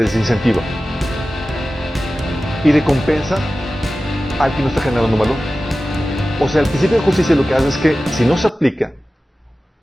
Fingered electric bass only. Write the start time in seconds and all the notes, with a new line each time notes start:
0.07 F1
0.54 F1
1.01 F1
1.48 F1
1.96 F1
2.43 A1
2.89 G1
3.37 G1
3.83 G1
4.31 G1
4.78 G1
5.25 G1
5.71 G1
6.18 G1
6.65 D2
7.59 D2
8.07 D2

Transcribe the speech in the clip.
desincentiva y recompensa al que no está generando valor. O sea, el principio de justicia lo que hace es que si no se aplica,